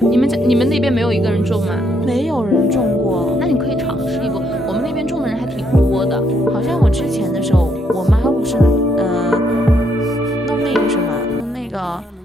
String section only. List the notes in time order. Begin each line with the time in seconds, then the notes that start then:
0.03 G2 F3 A4
2.53 D2 C3 F3 E5
5.75 A#3 E4 D5
8.60 A#2 A4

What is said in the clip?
你们家你们那边没有一个人种吗？没有人种过。那你可以尝试一波。我们那边种的人还挺多的。好像我之前的时候，我妈不是呃弄那个什么，弄那个